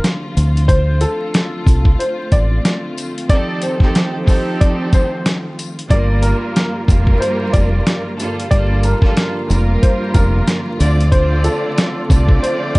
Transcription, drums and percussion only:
0.04 snare, closed hi-hat
0.37 closed hi-hat, tambourine
0.57 closed hi-hat
0.69 kick, closed hi-hat
1.01 closed hi-hat, tambourine
1.34 snare, closed hi-hat
1.67 kick, closed hi-hat, tambourine
1.85 kick
2.00 closed hi-hat
2.32 kick, closed hi-hat, tambourine
2.65 snare, closed hi-hat
2.98 closed hi-hat, tambourine
3.18 closed hi-hat
3.29 kick, closed hi-hat
3.62 closed hi-hat, tambourine
3.80 kick, snare
3.95 snare, closed hi-hat
4.27 kick, open hi-hat, tambourine
4.61 kick, closed hi-hat
4.93 kick, closed hi-hat, tambourine
5.26 snare, closed hi-hat
5.59 closed hi-hat, tambourine
5.79 closed hi-hat
5.90 kick, closed hi-hat
6.23 closed hi-hat, tambourine
6.56 snare, closed hi-hat
6.88 kick, closed hi-hat, tambourine
7.07 kick
7.22 closed hi-hat
7.54 kick, closed hi-hat, tambourine
7.87 snare, closed hi-hat
8.19 closed hi-hat, tambourine
8.40 closed hi-hat
8.51 kick, closed hi-hat
8.83 closed hi-hat, tambourine
9.02 kick, snare
9.17 snare, closed hi-hat
9.50 closed hi-hat, tambourine
9.83 kick, closed hi-hat
10.14 kick, closed hi-hat, tambourine
10.48 snare, closed hi-hat
10.80 closed hi-hat, tambourine
11.00 closed hi-hat
11.12 kick, closed hi-hat
11.44 closed hi-hat, tambourine
11.78 snare, closed hi-hat
12.10 kick, closed hi-hat, tambourine
12.29 kick
12.44 closed hi-hat
12.75 kick, closed hi-hat

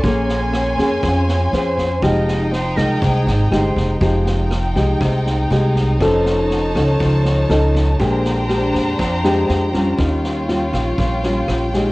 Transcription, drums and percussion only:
0.04 kick, snare
0.29 snare
0.53 cross-stick, snare
0.78 kick, snare
1.03 kick, cross-stick, snare
1.28 snare
1.53 snare
1.78 kick, snare
2.02 kick, cross-stick, snare
2.28 snare
2.52 snare
2.77 kick, cross-stick, snare
3.02 kick, snare
3.27 snare
3.52 cross-stick, snare
3.76 kick, snare
4.01 kick, snare
4.26 snare
4.51 cross-stick, snare
4.76 kick, snare
5.01 kick, cross-stick, snare
5.26 snare
5.50 snare
5.76 kick, snare
6.01 kick, cross-stick, snare
6.26 snare
6.50 snare
6.75 kick, cross-stick, snare
7.00 kick, snare
7.25 snare
7.50 cross-stick, snare
7.75 kick, snare
8.00 kick, snare
8.25 snare
8.49 cross-stick, snare
8.74 kick, snare
8.99 kick, cross-stick, snare
9.24 snare
9.49 snare
9.73 kick, snare
9.99 kick, cross-stick, snare
10.24 snare
10.48 snare
10.73 kick, cross-stick, snare
10.98 kick, snare
11.23 snare
11.48 cross-stick, snare
11.73 kick, snare

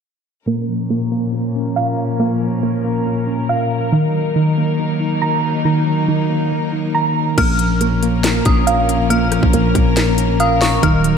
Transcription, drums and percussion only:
7.38 kick, closed hi-hat, crash
7.59 closed hi-hat
7.81 closed hi-hat
8.03 closed hi-hat
8.24 snare, closed hi-hat
8.45 kick, closed hi-hat
8.67 closed hi-hat
8.89 closed hi-hat
9.10 closed hi-hat
9.32 cross-stick, closed hi-hat
9.43 kick
9.53 closed hi-hat
9.75 kick, closed hi-hat
9.97 snare, closed hi-hat
10.18 closed hi-hat
10.40 closed hi-hat
10.61 snare, open hi-hat
10.83 kick, closed hi-hat
11.04 closed hi-hat

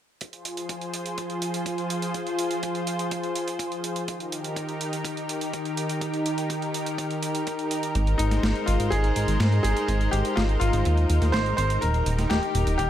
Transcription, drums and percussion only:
0.21 kick, closed hi-hat
0.33 closed hi-hat
0.45 closed hi-hat
0.57 closed hi-hat
0.69 kick, closed hi-hat
0.81 closed hi-hat
0.94 closed hi-hat
1.06 closed hi-hat
1.18 kick, closed hi-hat
1.30 closed hi-hat
1.42 closed hi-hat
1.54 closed hi-hat
1.66 kick, closed hi-hat
1.78 closed hi-hat
1.90 closed hi-hat
2.02 closed hi-hat
2.14 kick, closed hi-hat
2.27 closed hi-hat
2.39 closed hi-hat
2.51 closed hi-hat
2.63 kick, closed hi-hat
2.75 closed hi-hat
2.87 closed hi-hat
2.99 closed hi-hat
3.11 kick, closed hi-hat
3.24 closed hi-hat
3.36 closed hi-hat
3.48 closed hi-hat
3.59 kick, closed hi-hat
3.72 closed hi-hat
3.84 closed hi-hat
3.96 closed hi-hat
4.08 kick, closed hi-hat
4.20 closed hi-hat
4.32 closed hi-hat
4.44 closed hi-hat
4.56 kick, closed hi-hat
4.69 closed hi-hat
4.81 closed hi-hat
4.93 closed hi-hat
5.05 kick, closed hi-hat
5.17 closed hi-hat
5.29 closed hi-hat
5.41 closed hi-hat
5.53 kick, closed hi-hat
5.65 closed hi-hat
5.77 closed hi-hat
5.89 closed hi-hat
6.01 kick, closed hi-hat
6.14 closed hi-hat
6.26 closed hi-hat
6.38 closed hi-hat
6.50 kick, closed hi-hat
6.62 closed hi-hat
6.74 closed hi-hat
6.86 closed hi-hat
6.98 kick, closed hi-hat
7.11 closed hi-hat
7.23 closed hi-hat
7.35 closed hi-hat
7.47 kick, closed hi-hat
7.59 closed hi-hat
7.71 closed hi-hat
7.83 closed hi-hat
7.95 kick, closed hi-hat
8.07 closed hi-hat
8.19 closed hi-hat
8.31 snare, closed hi-hat
8.43 kick, snare, closed hi-hat
8.56 closed hi-hat
8.68 closed hi-hat
8.80 closed hi-hat
8.92 kick, closed hi-hat
9.04 closed hi-hat
9.16 closed hi-hat
9.28 closed hi-hat
9.40 kick, snare, closed hi-hat
9.52 closed hi-hat
9.64 closed hi-hat
9.77 closed hi-hat
9.88 kick, closed hi-hat
10.01 closed hi-hat
10.13 closed hi-hat
10.25 closed hi-hat
10.37 kick, snare, closed hi-hat
10.49 closed hi-hat
10.61 closed hi-hat
10.73 closed hi-hat
10.85 kick, closed hi-hat
10.97 closed hi-hat
11.10 closed hi-hat
11.22 snare, closed hi-hat
11.33 kick, snare, closed hi-hat
11.46 closed hi-hat
11.58 closed hi-hat
11.70 closed hi-hat
11.82 kick, closed hi-hat
11.94 closed hi-hat
12.06 closed hi-hat
12.19 snare, closed hi-hat
12.30 kick, snare, closed hi-hat
12.43 closed hi-hat
12.55 closed hi-hat
12.67 closed hi-hat
12.79 kick, closed hi-hat

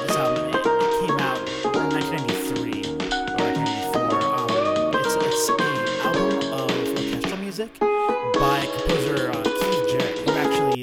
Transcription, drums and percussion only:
0.09 snare, closed hi-hat
0.25 closed hi-hat
0.36 kick, closed hi-hat
0.53 kick, closed hi-hat
0.64 closed hi-hat
0.81 snare, closed hi-hat
0.91 closed hi-hat
1.08 closed hi-hat
1.19 snare, closed hi-hat
1.35 closed hi-hat
1.47 open hi-hat
1.63 closed hi-hat
1.74 kick, closed hi-hat
1.91 closed hi-hat
2.01 kick, closed hi-hat, tambourine
2.18 closed hi-hat
2.28 snare, closed hi-hat, tambourine
2.45 closed hi-hat
2.56 kick, closed hi-hat, tambourine
2.73 kick, closed hi-hat
2.83 closed hi-hat, tambourine
3.00 snare, closed hi-hat
3.11 closed hi-hat, tambourine
3.28 kick, closed hi-hat
3.38 snare, closed hi-hat, tambourine
3.55 closed hi-hat
3.66 open hi-hat, tambourine
3.83 closed hi-hat
3.94 kick, closed hi-hat
4.10 closed hi-hat
4.21 kick, closed hi-hat, tambourine
4.38 closed hi-hat
4.48 snare, closed hi-hat, tambourine
4.65 closed hi-hat
4.76 kick, closed hi-hat, tambourine
4.93 kick, closed hi-hat
5.04 closed hi-hat, tambourine
5.20 snare, closed hi-hat
5.31 closed hi-hat, tambourine
5.48 closed hi-hat
5.59 snare, closed hi-hat, tambourine
5.75 closed hi-hat
5.86 open hi-hat, tambourine
6.03 closed hi-hat
6.14 kick, closed hi-hat
6.31 closed hi-hat
6.41 kick, closed hi-hat, tambourine
6.58 closed hi-hat
6.69 snare, closed hi-hat, tambourine
6.86 closed hi-hat
6.96 kick, open hi-hat, tambourine
7.13 kick, closed hi-hat
7.24 kick, snare
8.34 kick, closed hi-hat, crash
8.51 closed hi-hat
8.62 kick, closed hi-hat, tambourine
8.79 closed hi-hat
8.89 snare, closed hi-hat, tambourine
9.06 closed hi-hat
9.17 kick, closed hi-hat, tambourine
9.33 kick, closed hi-hat
9.44 closed hi-hat, tambourine
9.61 snare, closed hi-hat
9.72 closed hi-hat, tambourine
9.89 closed hi-hat
10.00 snare, closed hi-hat, tambourine
10.16 closed hi-hat
10.28 open hi-hat, tambourine
10.44 closed hi-hat
10.55 kick, closed hi-hat
10.72 closed hi-hat

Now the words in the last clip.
this album. I mean, It, it came out in 1993 or 1994. Um, it's it's a album of orchestral music by composer uh, Keith Jarrett, who actually